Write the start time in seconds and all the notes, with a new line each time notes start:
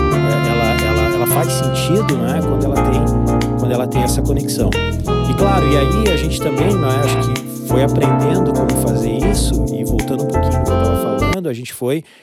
Already playing: D#3 A#3 D4 F4 G4
0.10 D2 C3 D3 F3 A3 C4 F4 E5, shaker
0.14 F4
0.30 shaker
0.44 shaker
0.64 shaker
0.79 finger snap, shaker
0.96 shaker
1.11 C2, shaker
1.29 C2 F3 C4 E4, shaker
1.43 shaker
1.47 C4
1.63 shaker
1.76 shaker
1.95 shaker
2.00 D4
2.09 F2 G3 A3 D4 D#4, finger snap, shaker
2.13 C4
2.28 shaker
2.41 A1 F3 C4 D4 D#4 G4 A4, shaker
2.61 shaker
2.75 A#1 A#2 C3 G#3 A#3 C4 D4 G#4, shaker
2.93 shaker
3.07 shaker
3.27 A#2 A#3 C4 D4 G#4, shaker
3.42 finger snap, shaker
3.59 shaker
3.74 C2, shaker
3.92 C2 G#4, shaker
3.96 C4 D4
4.06 A#1, shaker
4.26 shaker
4.39 shaker
4.58 G#1, shaker
4.72 E1 E4 A#4, finger snap, shaker
4.92 shaker
5.05 B1 E3 B3 D#4 F#4 G#4, shaker
5.24 shaker
5.38 C2 C3 A#3 C4 D4 D#4 G4 C5, shaker
5.47 E4
5.57 shaker
5.71 shaker
5.91 shaker
6.06 A#4, finger snap, shaker
6.23 shaker
6.38 A#1 A4, shaker
6.57 A#1 A#3 E4 G4, shaker
6.70 G4, shaker
6.90 shaker
7.03 A#3 E4 G4, shaker
7.23 shaker
7.36 finger snap, shaker
7.55 shaker
7.68 B1 C3 A#3 D4 E4 A4, shaker
7.88 shaker
8.02 C2 C3 A#3 D4 E4 A4, shaker
8.21 shaker
8.35 shaker
8.54 C3 A#3 D4 E4 C5, shaker
8.70 finger snap, shaker
8.87 shaker
9.01 G1, shaker
9.20 G1 A#3 E4 G4, shaker
9.33 A1, shaker
9.53 shaker
9.67 shaker
9.86 G1, shaker
9.99 G5, finger snap, shaker
10.19 A4 C5, shaker
10.32 E1 C5 E5 A5, shaker
10.51 E5 G5, shaker
10.66 F1 F3 G3 A3 C4 E4 G4 A4, shaker
10.84 shaker
11.19 G1 D4, shaker